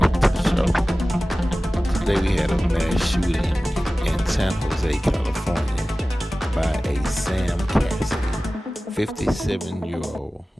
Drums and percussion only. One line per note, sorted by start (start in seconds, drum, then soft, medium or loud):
0.03 kick loud
0.03 closed hi-hat medium
0.15 closed hi-hat medium
0.25 clap medium
0.25 closed hi-hat medium
0.25 open hi-hat loud
0.36 snare soft
0.36 closed hi-hat medium
0.46 kick loud
0.46 snare loud
0.46 clap loud
0.46 closed hi-hat medium
0.57 snare medium
0.57 closed hi-hat medium
0.67 kick medium
0.67 closed hi-hat medium
0.67 open hi-hat loud
0.78 snare medium
0.78 closed hi-hat medium
0.88 kick loud
0.88 clap medium
0.88 closed hi-hat medium
1.00 snare soft
1.00 closed hi-hat medium
1.10 closed hi-hat medium
1.10 open hi-hat loud
1.21 closed hi-hat medium
1.31 kick loud
1.31 snare loud
1.31 clap loud
1.31 closed hi-hat medium
1.42 closed hi-hat soft
1.42 closed hi-hat medium
1.52 closed hi-hat medium
1.52 open hi-hat medium
1.64 closed hi-hat medium
1.74 kick loud
1.74 closed hi-hat medium
1.85 snare medium
1.85 closed hi-hat medium
1.95 clap medium
1.95 closed hi-hat medium
1.95 open hi-hat loud
2.06 closed hi-hat medium
2.16 kick loud
2.16 snare loud
2.16 clap loud
2.16 closed hi-hat medium
2.27 closed hi-hat soft
2.27 closed hi-hat medium
2.37 closed hi-hat medium
2.37 open hi-hat medium
2.49 snare medium
2.49 closed hi-hat medium
2.59 kick loud
2.59 closed hi-hat medium
2.70 closed hi-hat medium
2.80 closed hi-hat medium
2.80 open hi-hat loud
2.91 closed hi-hat medium
3.01 kick loud
3.01 snare loud
3.01 clap loud
3.01 closed hi-hat medium
3.12 snare soft
3.12 closed hi-hat medium
3.23 closed hi-hat medium
3.23 open hi-hat medium
3.34 closed hi-hat medium
3.44 kick loud
3.44 closed hi-hat medium
3.55 closed hi-hat medium
3.65 closed hi-hat medium
3.65 open hi-hat loud
3.76 snare soft
3.76 closed hi-hat medium
3.86 kick loud
3.86 snare loud
3.86 clap loud
3.86 closed hi-hat medium
3.98 snare medium
3.98 closed hi-hat medium
4.08 kick medium
4.08 closed hi-hat medium
4.08 open hi-hat medium
4.19 snare medium
4.19 closed hi-hat medium
4.29 kick loud
4.29 clap medium
4.29 closed hi-hat medium
4.40 snare soft
4.40 closed hi-hat medium
4.50 closed hi-hat medium
4.50 open hi-hat loud
4.61 closed hi-hat medium
4.71 kick loud
4.71 snare loud
4.71 clap loud
4.71 closed hi-hat medium
4.83 closed hi-hat soft
4.83 closed hi-hat medium
4.93 closed hi-hat medium
4.93 open hi-hat medium
5.04 closed hi-hat medium
5.14 kick loud
5.14 closed hi-hat medium
5.25 snare medium
5.25 closed hi-hat medium
5.35 clap medium
5.35 closed hi-hat medium
5.35 open hi-hat loud
5.47 closed hi-hat medium
5.57 kick loud
5.57 snare loud
5.57 clap loud
5.57 closed hi-hat medium
5.68 closed hi-hat medium
5.68 closed hi-hat soft
5.78 closed hi-hat medium
5.78 open hi-hat medium
5.89 snare medium
5.89 closed hi-hat medium
5.99 kick loud
5.99 closed hi-hat medium
6.10 closed hi-hat medium
6.21 closed hi-hat medium
6.21 open hi-hat loud
6.32 closed hi-hat medium
6.42 kick loud
6.42 snare loud
6.42 clap loud
6.42 closed hi-hat medium
6.53 snare soft
6.53 closed hi-hat medium
6.63 snare loud
6.63 closed hi-hat medium
6.63 open hi-hat medium
6.74 closed hi-hat medium
6.84 kick loud
6.84 closed hi-hat medium
6.96 closed hi-hat medium
7.05 clap medium
7.05 closed hi-hat medium
7.05 open hi-hat loud
7.17 snare soft
7.17 closed hi-hat medium
7.27 kick loud
7.27 snare loud
7.27 clap loud
7.27 closed hi-hat medium
7.38 snare medium
7.38 closed hi-hat medium
7.48 kick medium
7.48 closed hi-hat medium
7.48 open hi-hat medium
7.59 snare medium
7.59 closed hi-hat medium
7.69 kick loud
7.69 clap medium
7.69 closed hi-hat medium
7.81 snare soft
7.81 closed hi-hat medium
7.91 closed hi-hat medium
7.91 open hi-hat loud
8.02 closed hi-hat medium
8.12 kick loud
8.12 snare loud
8.12 clap loud
8.12 closed hi-hat medium
8.23 closed hi-hat soft
8.23 closed hi-hat medium
8.33 closed hi-hat medium
8.33 open hi-hat medium
8.44 closed hi-hat medium
8.76 open hi-hat loud
9.18 open hi-hat medium
9.61 open hi-hat loud
10.03 open hi-hat medium